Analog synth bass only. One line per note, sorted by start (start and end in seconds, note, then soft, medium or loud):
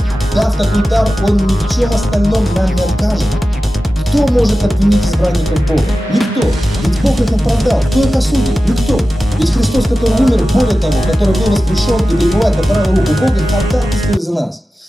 0.10 0.18 G#1 medium
0.20 0.29 G#1 loud
0.32 0.39 G#1 medium
0.53 0.61 G#1 medium
0.63 0.72 G#1 loud
0.75 0.82 G#1 medium
0.96 1.04 G#2 medium
1.06 1.15 G#1 loud
1.17 1.25 A1 medium
1.39 1.47 G#1 medium
1.49 1.58 G#1 medium
1.60 1.68 G#1 medium
1.82 1.89 G#1 medium
1.92 2.00 G#1 loud
2.03 2.11 G#1 medium
2.25 2.32 G#1 medium
2.35 2.43 G#1 loud
2.46 2.54 G#2 medium
2.67 2.75 A1 medium
2.78 2.86 B1 medium
2.89 2.97 B1 medium
3.10 3.18 G#1 medium
3.20 3.29 G#1 loud
3.32 3.39 G#1 medium
3.53 3.61 G#1 medium
3.63 3.72 G#1 loud
3.75 3.82 G#1 loud
3.96 4.04 G#1 medium
4.06 4.15 G#1 loud
4.17 4.25 G#1 medium
4.39 4.47 G#2 medium
4.49 4.58 G#1 loud
4.60 4.68 A1 medium
4.82 4.89 G#1 medium
4.92 5.00 G#1 loud
5.03 5.11 G#1 medium
5.25 5.32 G#1 medium
5.35 5.43 G#1 loud
5.46 5.54 G#1 medium
5.67 5.75 G#1 medium
5.78 5.86 G#1 loud
5.89 5.97 G#1 medium
6.53 6.61 G#1 medium
6.63 6.72 G#1 loud
6.75 6.82 G#1 medium
6.96 7.04 G#1 medium
7.06 7.15 G#1 loud
7.17 7.25 G#1 medium
7.39 7.47 G#1 medium
7.49 7.58 G#1 loud
7.60 7.68 G#1 medium
7.82 7.89 G#2 medium
7.92 8.00 G#1 loud
8.03 8.11 A1 medium
8.24 8.32 G#1 medium
8.35 8.43 G#1 loud
8.46 8.54 G#1 medium
8.67 8.75 G#1 medium
8.78 8.86 G#1 loud
8.89 8.97 G#1 medium
9.10 9.18 G#1 medium
9.20 9.29 G#1 loud
9.32 9.39 G#2 medium
9.53 9.61 A1 medium
9.63 9.72 G#2 loud
9.74 9.82 D#1 medium
9.96 10.04 G#1 medium
10.06 10.15 G#1 loud
10.17 10.25 G#1 medium
10.39 10.47 G#1 medium
10.49 10.57 G#1 loud
10.60 10.68 G#1 loud
10.82 10.89 G#1 medium
10.92 11.00 G#1 loud
11.03 11.11 G#1 medium
11.24 11.32 G#2 medium
11.35 11.43 G#1 loud
11.46 11.54 A1 medium
11.67 11.75 G#1 medium
11.78 11.86 G#1 loud
11.89 11.97 G#1 medium
12.10 12.18 G#1 medium
12.21 12.29 G#1 loud
12.32 12.39 G#1 medium
12.53 12.61 G#1 medium
12.63 12.72 G#1 loud
12.75 12.82 G#2 medium
12.96 13.04 G#2 medium
13.06 13.15 G#2 loud
13.17 13.25 G#2 medium
13.39 13.47 G#1 medium
13.49 13.58 G#1 loud
13.60 13.68 G#1 medium
13.82 13.89 G#1 medium
13.92 14.00 G#1 loud
14.03 14.11 G#1 medium